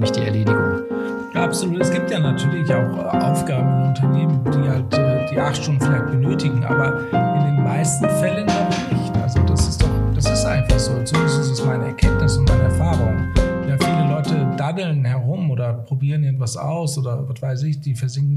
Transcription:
0.01 G#3 A#3 C4 C5
0.46 G#3 A#3 C4 A#4
0.90 G#3 A#3 C4
1.35 G#3 A#3 C4 A#4
1.80 F3 G3 C4 C5
2.24 F3 G3 C4
2.68 F3 G3 C4 C5
3.13 F3 G3 C4 F5
3.57 F3 G3 C4
4.02 F3 G3 C4
4.45 F2 D3 A#3 C4
4.91 F2 D3 A#3 C4 D#5
5.35 F2 D3 A#3 C4 C5
5.80 F2 D3 A#3 C4 A#4
6.24 F2 D3 A#3 C4
6.69 F2 D3 A#3 C4 A#4
7.13 F3 G3 D#4 F5
7.57 F3 G3 D#4
8.01 F3 G3 D#4 D#5
8.47 F3 G3 D#4 F5, snare
8.70 snare
8.91 F3 G3 D#4, high tom
9.14 mid tom
9.35 F3 G3 D#4, mid tom
9.58 floor tom
9.80 G#1 G#3 A#3 C4, kick, closed hi-hat
10.24 G#3 A#3 C4 D#5, closed hi-hat
10.69 G#3 A#3 C4 C5, kick, closed hi-hat
11.13 G#3 A#3 C4 A#4, cross-stick, closed hi-hat
11.58 G#3 A#3 C4, closed hi-hat
12.02 G1 G#3 A#3 C4 A#4, kick, closed hi-hat
12.46 F1 F3 G3 C4 C5, kick, closed hi-hat
12.91 F3 G3 C4, closed hi-hat
13.35 F3 G3 C4 C5, kick, closed hi-hat
13.80 F3 G3 C4 F5, cross-stick, closed hi-hat
14.24 F3 G3 C4, closed hi-hat

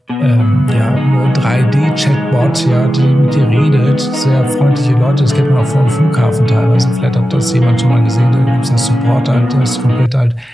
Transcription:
0.10 B2
0.40 F#3
0.68 G#3
0.96 D#4
1.24 F#3
1.55 G#3
1.83 D#4
2.13 G#3
2.41 E3
2.70 G#3
2.99 B3
3.28 D#4
3.56 G#3
3.86 B3
4.14 D#4
4.43 B3
4.71 D3
5.02 F#3
5.29 A3
5.58 C#4
5.87 F#3
6.16 A3
6.46 C#4
6.74 F#2
7.02 F#2
7.31 E3
7.62 A#3
7.90 C#4
8.19 C#3
8.47 A#3
8.76 C#4
9.04 A#3
9.33 B2
9.61 F#3
9.89 D#4

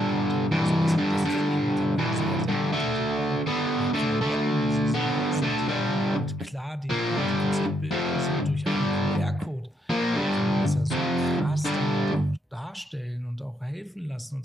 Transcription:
Already playing: G2 D3
0.51 G2 E3
0.98 G2 D3
1.25 G2 D3
1.98 G2 E3
2.48 G2 D3
2.73 D3 A3
3.46 D3 B3
3.93 D3 A3
4.21 D3 A3
4.94 D3 B3
5.42 D3 A3
5.68 G2 D3 G3
6.16 G2 D3
6.41 muted overdriven electric guitar stroke
6.90 A#2 F3 A#3
7.17 G2 D3 G3
7.65 G2 D3
7.91 F2 C3 F3
8.39 G2 D3
8.66 G2 D3 G3
9.15 G2 D3
9.42 muted overdriven electric guitar stroke
9.90 A#2 F3 A#3
10.16 G2 D3 G3
10.65 G2 D3
10.91 F2 C3 F3
11.39 G2 D3
11.64 G2 D3 G3
12.12 G2 D3

